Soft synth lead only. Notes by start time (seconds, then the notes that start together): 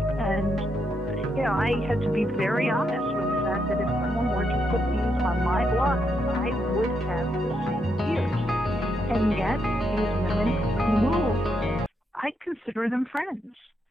Already playing: D#5
0.25 C#5
0.58 B4
1.24 A#4
2.23 B4
2.55 D#5
3.87 F#5
5.19 F#5
5.52 D#5
5.85 C#5
6.51 B4
7.50 G#5